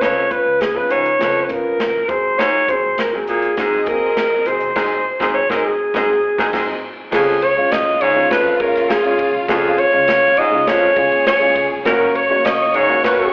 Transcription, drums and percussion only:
0.01 kick, snare, closed hi-hat
0.31 kick, closed hi-hat
0.61 snare, closed hi-hat
0.90 closed hi-hat
1.06 closed hi-hat
1.21 kick, snare, closed hi-hat
1.49 kick, closed hi-hat
1.80 snare, closed hi-hat
2.09 kick, closed hi-hat
2.39 snare, closed hi-hat
2.68 kick, closed hi-hat
2.98 snare, closed hi-hat
3.27 closed hi-hat
3.42 closed hi-hat
3.57 kick, snare, closed hi-hat
3.86 kick, closed hi-hat
4.17 snare, closed hi-hat
4.46 closed hi-hat
4.60 closed hi-hat
4.76 kick, snare, crash
5.20 kick, snare
5.50 kick, snare
5.94 kick, snare
6.38 kick, snare
6.53 kick, snare, crash
7.12 kick, snare, crash
7.42 ride
7.71 snare, ride
8.01 ride
8.31 kick, snare, ride
8.60 kick, ride
8.75 snare, ride
8.90 snare, ride
9.04 ride
9.19 kick, ride
9.48 kick, snare, ride
9.78 ride
10.08 snare, ride
10.37 ride
10.67 kick, snare, ride
10.96 kick, ride
11.12 ride
11.27 snare, ride
11.41 ride
11.56 kick, ride
11.85 kick, snare, ride
12.15 ride
12.45 snare, ride
12.74 ride
13.04 kick, snare, ride

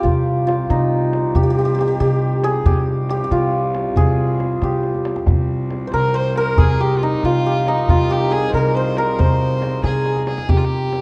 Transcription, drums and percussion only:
0.04 tombak dum
0.26 tombak ka
0.49 tombak tek
0.70 tombak tek
1.13 tombak tek
1.35 tombak dum
1.57 tombak ka
1.79 tombak tek
2.00 tombak tek
2.44 tombak tek
2.66 tombak dum
2.87 tombak ka
3.09 tombak tek
3.31 tombak tek
3.75 tombak tek
3.96 tombak dum
4.18 tombak ka
4.40 tombak tek
4.62 tombak tek
4.83 tombak tek
4.94 tombak ka
5.05 tombak tek
5.16 tombak ka
5.27 tombak dum
5.49 tombak ka
5.70 tombak tek
5.92 tombak tek
6.36 tombak tek
6.58 tombak dum
7.01 tombak tek
7.23 tombak tek
7.67 tombak tek
7.89 tombak dum
8.10 tombak ka
8.32 tombak tek
8.54 tombak tek
8.97 tombak tek
9.19 tombak dum
9.62 tombak tek
9.84 tombak tek
10.05 tombak tek
10.16 tombak ka
10.27 tombak tek
10.38 tombak ka
10.49 tombak dum
10.70 tombak ka
10.93 tombak tek

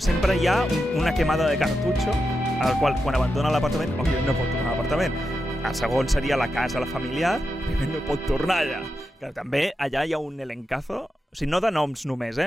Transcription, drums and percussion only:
0.07 kick, snare, ride
0.23 kick, snare, ride
0.53 snare, ride
0.69 snare, ride
0.99 kick, snare, ride
1.16 kick, ride
1.47 snare, ride
1.63 snare, ride
1.95 kick, snare, ride
2.12 kick, ride
2.46 snare, ride
2.63 snare, ride
2.97 kick, snare, ride
3.15 kick, snare, ride
3.49 snare, ride
3.71 snare
3.87 mid tom
4.05 kick, crash

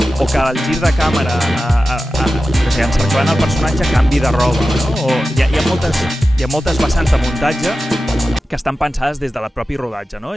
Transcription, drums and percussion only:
0.00 snare, maracas
0.16 maracas
0.28 maracas
0.45 maracas
0.56 snare, maracas
0.73 closed hi-hat, maracas
0.85 kick, snare, maracas
1.00 closed hi-hat, maracas
1.13 snare, maracas
1.29 closed hi-hat
1.41 maracas
1.57 closed hi-hat, maracas
1.70 kick, maracas
1.86 closed hi-hat
1.98 maracas
2.14 closed hi-hat, maracas
2.26 snare, maracas
2.43 maracas
2.54 kick, snare, maracas
2.71 closed hi-hat, maracas
2.82 maracas
2.99 closed hi-hat, maracas
3.10 snare, maracas
3.26 closed hi-hat, maracas
3.39 snare, maracas
3.56 closed hi-hat
3.67 maracas
3.82 closed hi-hat, maracas
3.95 kick, maracas
4.11 closed hi-hat
4.24 maracas
4.39 closed hi-hat, maracas
4.52 snare, maracas
4.61 snare
4.68 snare, maracas
4.75 snare
4.79 snare, maracas
4.96 closed hi-hat, maracas
5.08 snare, maracas
5.25 closed hi-hat, maracas
5.36 kick, snare, maracas
5.54 maracas
5.59 closed hi-hat
5.66 snare, maracas
5.81 closed hi-hat
5.93 maracas
6.09 closed hi-hat, maracas
6.21 kick, maracas
6.38 closed hi-hat
6.50 maracas
6.67 closed hi-hat, maracas
6.78 snare, maracas
6.95 maracas
7.07 kick, maracas
7.22 closed hi-hat, maracas
7.36 maracas
7.50 closed hi-hat, maracas
7.63 snare, maracas
7.79 closed hi-hat, maracas
7.90 snare, maracas
8.08 closed hi-hat, maracas
8.20 maracas

